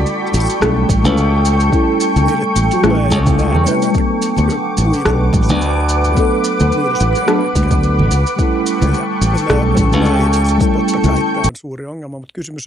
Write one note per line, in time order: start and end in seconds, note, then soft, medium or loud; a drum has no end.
0.00 0.57 G3 medium
0.00 0.58 A3 medium
0.00 0.59 C#4 medium
0.00 0.59 E4 medium
0.00 0.60 A4 medium
0.00 3.91 A4 medium
0.00 3.91 G5 medium
0.00 3.91 C#6 loud
0.06 shaker soft
0.33 0.46 A1 loud
0.33 high conga medium
0.33 shaker medium
0.50 shaker medium
0.60 0.84 B1 loud
0.60 1.00 G3 medium
0.60 1.01 A3 medium
0.60 1.01 C#4 medium
0.60 1.01 E4 medium
0.60 1.02 A4 medium
0.60 kick medium
0.60 cross-stick medium
0.60 shaker soft
0.89 1.05 A1 medium
0.89 kick loud
0.89 high conga medium
0.89 shaker medium
1.03 1.69 C#2 medium
1.03 1.14 G3 medium
1.03 1.14 A3 medium
1.03 1.14 C#4 medium
1.03 1.15 E4 medium
1.03 1.15 B4 medium
1.03 low conga medium
1.03 shaker medium
1.17 shaker soft
1.45 shaker medium
1.60 shaker soft
1.69 2.79 G3 medium
1.69 2.80 A3 medium
1.69 2.81 C#4 medium
1.69 kick loud
1.69 shaker soft
1.74 2.81 E4 medium
1.74 2.82 A4 loud
2.01 shaker medium
2.16 2.26 C#2 medium
2.16 low conga medium
2.16 shaker soft
2.28 shaker soft
2.56 2.68 A1 medium
2.56 high conga medium
2.56 shaker medium
2.71 shaker soft
2.82 3.12 A1 medium
2.82 2.96 G3 medium
2.82 2.96 A3 medium
2.82 2.96 C#4 medium
2.82 2.97 E4 medium
2.82 2.97 A4 loud
2.82 cross-stick medium
2.82 shaker soft
3.10 3.56 C#2 medium
3.10 kick medium
3.10 high conga loud
3.10 shaker medium
3.26 3.64 G3 medium
3.26 3.64 A3 medium
3.26 3.64 C#4 medium
3.26 3.65 E4 medium
3.26 3.65 A4 medium
3.26 kick loud
3.26 low conga medium
3.26 shaker soft
3.39 shaker soft
3.55 3.65 E2 loud
3.55 low conga medium
3.66 3.91 G3 medium
3.66 3.91 A3 medium
3.66 3.92 C#4 medium
3.66 3.92 E4 medium
3.66 3.92 B4 loud
3.66 shaker medium
3.82 shaker soft
3.92 5.01 F#3 medium
3.92 5.02 A3 medium
3.92 5.03 B3 medium
3.92 8.08 B4 medium
3.92 8.08 F#5 medium
3.92 8.08 D6 medium
3.92 kick loud
3.92 shaker soft
3.96 5.04 D4 medium
3.96 5.04 A4 medium
4.22 shaker medium
4.37 4.48 D2 medium
4.37 low conga medium
4.37 shaker soft
4.50 shaker soft
4.77 4.91 A1 medium
4.77 high conga medium
4.77 shaker medium
4.93 shaker soft
5.05 5.29 B1 medium
5.05 5.45 F#3 medium
5.05 5.45 A3 medium
5.05 5.45 B3 medium
5.05 5.46 D4 medium
5.05 5.46 A4 medium
5.05 kick medium
5.05 cross-stick medium
5.05 shaker soft
5.33 5.50 A1 loud
5.33 kick loud
5.33 high conga loud
5.33 shaker medium
5.47 6.13 D2 medium
5.47 5.58 F#3 medium
5.47 5.59 A3 medium
5.47 5.59 B3 medium
5.47 5.59 D4 medium
5.47 5.60 B4 medium
5.47 low conga medium
5.47 shaker soft
5.61 shaker soft
5.89 shaker medium
6.04 shaker soft
6.14 7.24 F#3 medium
6.14 7.24 A3 medium
6.14 7.25 B3 medium
6.14 kick loud
6.14 shaker soft
6.18 7.26 D4 medium
6.18 7.26 A4 loud
6.44 shaker medium
6.60 6.70 D2 loud
6.60 low conga medium
6.60 shaker soft
6.72 shaker soft
7.00 7.13 A1 medium
7.00 high conga medium
7.00 shaker medium
7.15 shaker soft
7.26 7.40 F#3 loud
7.26 7.40 A3 medium
7.26 7.40 B3 medium
7.26 7.41 D4 medium
7.26 7.41 A4 loud
7.26 cross-stick medium
7.26 shaker soft
7.55 8.00 D2 medium
7.55 kick medium
7.55 high conga medium
7.55 shaker medium
7.70 8.09 F#3 medium
7.70 8.09 A3 medium
7.70 8.10 B3 medium
7.70 8.10 D4 medium
7.70 8.10 A4 medium
7.70 kick medium
7.70 low conga medium
7.70 shaker soft
7.83 shaker soft
7.99 8.09 A1 medium
7.99 low conga medium
8.10 8.24 C#2 medium
8.10 11.49 A4 medium
8.10 11.49 G5 medium
8.10 11.49 C#6 medium
8.10 shaker medium
8.27 shaker soft
8.36 9.46 G3 medium
8.36 9.47 A3 medium
8.36 9.47 C#4 medium
8.36 kick loud
8.36 shaker soft
8.40 9.48 E4 medium
8.40 9.49 A4 medium
8.66 shaker medium
8.82 8.92 C#2 medium
8.82 low conga medium
8.82 shaker soft
8.94 shaker soft
9.21 9.34 A1 medium
9.21 high conga soft
9.21 shaker medium
9.37 shaker soft
9.49 9.73 B1 loud
9.49 9.89 G3 medium
9.49 9.89 A3 medium
9.49 9.90 C#4 medium
9.49 9.90 E4 medium
9.49 9.90 A4 medium
9.49 kick medium
9.49 cross-stick medium
9.49 shaker soft
9.77 9.93 A1 medium
9.77 kick loud
9.77 high conga medium
9.77 shaker medium
9.91 10.57 C#2 medium
9.91 10.02 G3 medium
9.91 10.03 A3 medium
9.91 10.03 C#4 medium
9.91 10.03 E4 medium
9.91 10.04 B4 medium
9.91 low conga medium
9.91 shaker soft
10.05 shaker soft
10.33 shaker medium
10.49 shaker soft
10.58 11.49 G3 loud
10.58 11.49 A3 medium
10.58 11.49 C#4 medium
10.58 11.49 E4 medium
10.58 kick loud
10.58 shaker soft
10.63 11.49 A4 loud
10.88 shaker medium
11.04 11.14 C#2 medium
11.04 low conga medium
11.04 shaker soft
11.16 shaker soft
11.44 11.49 A1 medium
11.44 high conga medium
11.44 shaker medium